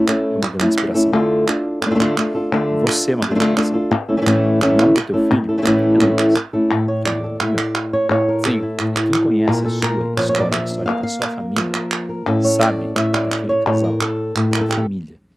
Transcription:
0.07 nylon-string guitar A3 C#4 E4 A4, clap
0.43 muted nylon-string guitar stroke, clap
0.60 nylon-string guitar A3 C#4 E4 A4, clap
0.77 clap
0.94 nylon-string guitar A3 C#4 E4 A4
1.12 nylon-string guitar D3 A3 D4 F4 A4
1.47 nylon-string guitar D4 F4 A4, clap
1.82 muted nylon-string guitar stroke, clap
1.86 nylon-string guitar A3 D4 F4 A4
1.91 nylon-string guitar A3 D4 F4 A4
1.95 nylon-string guitar A3 D4 F4 A4
2.00 nylon-string guitar D3 A3 D4 F4 A4, clap
2.17 nylon-string guitar A3 D4 F4 A4, clap
2.35 nylon-string guitar D4 F4 A4
2.52 nylon-string guitar D3 A3 D4 F4 A4
2.87 nylon-string guitar D4 F4 A4, clap
3.22 muted nylon-string guitar stroke, clap
3.31 nylon-string guitar A3 D4 F4 A4
3.35 nylon-string guitar A3 D4 F4 A4
3.40 nylon-string guitar D3 A3 D4 F4 A4, clap
3.56 nylon-string guitar A3 D4 F4 A4, clap
3.74 nylon-string guitar D4 F4 A4
3.91 muted nylon-string guitar stroke
4.08 nylon-string guitar A3 C#4 E4 A4
4.17 nylon-string guitar E3 A3 C#4 E4 A4
4.22 nylon-string guitar E3 A3 C#4 E4 A4
4.26 nylon-string guitar A2 E3 A3 C#4 E4 A4, clap
4.61 nylon-string guitar A2 E3 A3 C#4 E4 A4, clap
4.79 clap
4.96 muted nylon-string guitar stroke, clap
5.13 nylon-string guitar A3 C#4 E4 A4
5.32 muted nylon-string guitar stroke
5.49 nylon-string guitar A3 C#4 E4 A4
5.58 nylon-string guitar E3 A3 C#4 E4 A4
5.62 nylon-string guitar E3 A3 C#4 E4 A4, clap
5.67 nylon-string guitar A2 E3 A3 C#4 E4 A4
6.01 nylon-string guitar A2 E3 A3 C#4 E4 A4, clap
6.18 clap
6.36 muted nylon-string guitar stroke, clap
6.53 nylon-string guitar A3 C#4 E4 A4
6.71 nylon-string guitar A2 A4
6.88 nylon-string guitar C#5
7.05 nylon-string guitar D5, clap
7.24 nylon-string guitar A4
7.40 nylon-string guitar A2 E5, clap
7.58 nylon-string guitar D5, clap
7.75 clap
7.93 nylon-string guitar C#5
8.09 nylon-string guitar A2 C#5
8.28 nylon-string guitar A#4
8.44 nylon-string guitar A4, clap
8.63 nylon-string guitar E4
8.79 nylon-string guitar A2, clap
8.96 clap
9.14 clap
9.48 nylon-string guitar A#2 A#4
9.65 nylon-string guitar A4
9.83 nylon-string guitar A#4, clap
10.01 nylon-string guitar F4
10.17 nylon-string guitar F3 C#5, clap
10.29 nylon-string guitar C#5
10.35 nylon-string guitar D4, clap
10.40 nylon-string guitar D5
10.51 nylon-string guitar E5, clap
10.70 nylon-string guitar D4
10.86 nylon-string guitar A#3 F5
11.03 nylon-string guitar F5
11.22 nylon-string guitar A#4, clap
11.40 nylon-string guitar A#4
11.57 nylon-string guitar F3, clap
11.74 nylon-string guitar A#4, clap
11.91 clap
12.09 nylon-string guitar A#4
12.26 nylon-string guitar A2 C#4 A4
12.45 nylon-string guitar C#5
12.62 nylon-string guitar D5, clap
12.80 nylon-string guitar A4
12.96 nylon-string guitar A2 E5, clap
13.13 nylon-string guitar D5, clap
13.31 clap
13.49 nylon-string guitar C#5
13.66 nylon-string guitar A2 C#5
13.84 nylon-string guitar A#4
14.01 nylon-string guitar A4, clap
14.35 nylon-string guitar A2, clap
14.51 nylon-string guitar A#4, clap
14.61 nylon-string guitar A4
14.69 nylon-string guitar G4, clap
14.77 nylon-string guitar A4

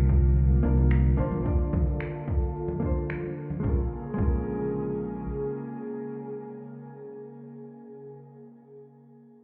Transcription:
Already playing: fingered electric bass C2, analog synth pad D3 A#3 F4, hollow-body jazz guitar A#3 D4 F4 C5
0.09 kick, high conga
0.24 cabasa
0.37 muted conga, cabasa
0.50 high conga, cabasa
0.63 fingered electric bass C2, hollow-body jazz guitar A#3 D4 F4 A#4
0.78 muted conga, cabasa
0.91 finger snap, high conga, cabasa
1.05 cabasa
1.17 fingered electric bass A#1, hollow-body jazz guitar A#3 D4 F4 C5
1.31 muted conga, high conga, cabasa
1.42 hollow-body jazz guitar A#3 D4, analog synth pad A4, kick
1.46 hollow-body jazz guitar F4 D5, cabasa
1.60 cabasa
1.73 kick, muted conga, high conga, low conga
1.87 low conga, cabasa
2.00 finger snap, cabasa
2.15 cabasa
2.28 kick, muted conga, high conga
2.42 cabasa
2.56 cabasa
2.68 muted conga, high conga, cabasa
2.80 hollow-body jazz guitar A#3 D4, kick
2.84 hollow-body jazz guitar F4 C5
2.97 cabasa
3.10 finger snap, high conga, cabasa
3.23 muted conga, cabasa
3.50 high conga, cabasa
3.60 hollow-body jazz guitar G#3 C#4, kick
3.64 fingered electric bass A#1, analog synth pad C#3 A#3 G#4, hollow-body jazz guitar F4
3.69 hollow-body jazz guitar A#4
4.14 hollow-body jazz guitar G#3 C#4
4.18 fingered electric bass A#1, hollow-body jazz guitar F4, kick
4.23 hollow-body jazz guitar A#4

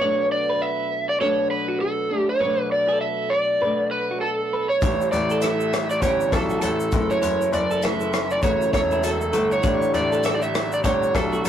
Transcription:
Already playing: electric slide guitar C#5
0.00 nylon-string guitar B2 F#3 A3, clean electric guitar D5
0.04 nylon-string guitar D4
0.32 electric slide guitar D5
0.50 clean electric guitar B4
0.62 electric slide guitar E5
1.09 electric slide guitar D5
1.20 nylon-string guitar B2 F#3 A3 D4, clean electric guitar A4, electric slide guitar C#5
1.51 electric slide guitar B4
1.68 clean electric guitar F#4
1.81 electric slide guitar A4
2.11 nylon-string guitar F#3 A3 D4
2.29 electric slide guitar C#5
2.40 nylon-string guitar B2 F#3 A3, clean electric guitar B4
2.45 nylon-string guitar D4
2.72 electric slide guitar D5
2.88 clean electric guitar A4
3.01 electric slide guitar E5
3.30 electric slide guitar D5
3.61 nylon-string guitar B2 F#3 A3, clean electric guitar B4
3.66 nylon-string guitar D4
3.91 electric slide guitar B4
4.11 clean electric guitar F#4
4.21 electric slide guitar A4, clean electric guitar A4
4.53 clean electric guitar B4
4.69 electric slide guitar C#5
4.81 grand piano A1, nylon-string guitar A2 E3 G3, clean electric guitar C#5, kick, closed hi-hat, shaker
4.86 nylon-string guitar E4
5.01 shaker
5.12 grand piano A1, electric slide guitar D5, closed hi-hat, shaker
5.30 clean electric guitar A4, shaker
5.42 electric slide guitar E5, cross-stick, closed hi-hat, shaker
5.61 shaker
5.73 cross-stick, closed hi-hat, shaker
5.90 electric slide guitar D5, shaker
6.02 grand piano G1, nylon-string guitar A2 E3 G3 C#4 E4, clean electric guitar G4, electric slide guitar C#5, kick, closed hi-hat, shaker
6.21 shaker
6.32 grand piano B1, electric slide guitar A4, kick, cross-stick, closed hi-hat, shaker
6.50 clean electric guitar F#4, shaker
6.62 grand piano A1, electric slide guitar A4, closed hi-hat, shaker
6.80 shaker
6.92 grand piano F#1, nylon-string guitar F#2 C#3 E3 A3 E4, kick, closed hi-hat, shaker
7.11 electric slide guitar C#5, shaker
7.22 grand piano F#1, clean electric guitar C#5, closed hi-hat, shaker
7.42 shaker
7.53 grand piano F#1, electric slide guitar D5, closed hi-hat, shaker
7.71 clean electric guitar A4, shaker
7.82 nylon-string guitar C#3 E3 A3 E4, electric slide guitar E5, cross-stick, closed hi-hat, shaker
8.01 shaker
8.13 cross-stick, closed hi-hat, shaker
8.31 electric slide guitar D5, shaker
8.42 grand piano A1, nylon-string guitar F#2 C#3 E3 A3 E4, clean electric guitar F#4, electric slide guitar C#5, kick, closed hi-hat, shaker
8.62 shaker
8.73 grand piano E1, electric slide guitar C#5, kick, cross-stick, closed hi-hat, shaker
8.91 clean electric guitar E4, shaker
9.04 clean electric guitar F#4, electric slide guitar A4, closed hi-hat, shaker
9.21 shaker
9.33 grand piano G1, nylon-string guitar E3 A3 E4, clean electric guitar A4, closed hi-hat, shaker
9.52 electric slide guitar C#5, shaker
9.62 grand piano A1, nylon-string guitar A2 D3 G3 D4, clean electric guitar D5, kick, closed hi-hat, shaker
9.67 nylon-string guitar E4
9.82 shaker
9.94 grand piano A1, electric slide guitar D5, closed hi-hat, shaker
10.12 clean electric guitar A4, shaker
10.23 electric slide guitar E5, cross-stick, closed hi-hat, shaker
10.35 electric slide guitar D5
10.42 electric slide guitar E5, shaker
10.55 cross-stick, closed hi-hat, shaker
10.72 electric slide guitar D5, shaker
10.84 grand piano G1, nylon-string guitar A2 D3 G3 D4 E4, clean electric guitar G4, electric slide guitar C#5, kick, closed hi-hat, shaker
11.03 shaker
11.15 grand piano B1, electric slide guitar A4, kick, cross-stick, closed hi-hat, shaker
11.33 clean electric guitar F#4, shaker
11.45 grand piano A1, closed hi-hat, shaker

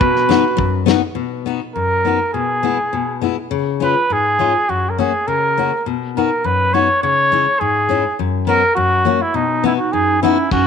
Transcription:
Already playing: clarinet F#4, trumpet B4
0.00 steel-string acoustic guitar B2, kick
0.16 snare
0.29 steel-string acoustic guitar B3 D#4 F#4, snare, hi-hat pedal
0.57 steel-string acoustic guitar F#2, kick
0.86 steel-string acoustic guitar B3 D#4 F#4, snare, hi-hat pedal
1.15 steel-string acoustic guitar B2
1.46 steel-string acoustic guitar B3 D#4 F#4
1.75 steel-string acoustic guitar F#2, trumpet A#4
2.05 steel-string acoustic guitar B3 D#4 F#4
2.34 steel-string acoustic guitar B2, trumpet G#4
2.63 steel-string acoustic guitar G#3 B3 E4
2.93 steel-string acoustic guitar B2
3.21 steel-string acoustic guitar G#3 B3 E4
3.51 steel-string acoustic guitar C#3
3.80 steel-string acoustic guitar G#3 C#4 F4, trumpet B4
4.10 steel-string acoustic guitar G#2, trumpet G#4
4.39 steel-string acoustic guitar G#3 C#4 F4
4.69 steel-string acoustic guitar F#2, trumpet F#4
4.90 trumpet A#4
4.98 steel-string acoustic guitar A#3 C#4 F#4, trumpet G#4
5.27 steel-string acoustic guitar C#3, trumpet A#4
5.58 steel-string acoustic guitar A#3 C#4 F#4
5.86 steel-string acoustic guitar B2
6.17 steel-string acoustic guitar B3 D#4 F#4, trumpet A#4
6.44 steel-string acoustic guitar F#2, trumpet B4
6.74 steel-string acoustic guitar B3 D#4 F#4, trumpet C#5
7.03 steel-string acoustic guitar C#3, trumpet C#5
7.32 steel-string acoustic guitar G#3 C#4 E4
7.60 steel-string acoustic guitar G#2, trumpet G#4
7.89 steel-string acoustic guitar G#3 C#4 E4
8.19 steel-string acoustic guitar F#2
8.47 steel-string acoustic guitar B3 C#4 F#4, trumpet A#4
8.75 steel-string acoustic guitar F#2, trumpet F#4
9.05 steel-string acoustic guitar A#3 C#4 F#4
9.21 trumpet E4
9.34 steel-string acoustic guitar B2, trumpet D#4
9.64 steel-string acoustic guitar B3 D#4 F#4, clarinet C#4, trumpet E4
9.78 clarinet D#4, trumpet F#4
9.92 steel-string acoustic guitar F#2, clarinet D#4, trumpet G#4
10.22 steel-string acoustic guitar B3 D#4 F#4, clarinet C#4, trumpet E4
10.51 steel-string acoustic guitar F#2, clarinet C#4, trumpet F#4, kick, crash

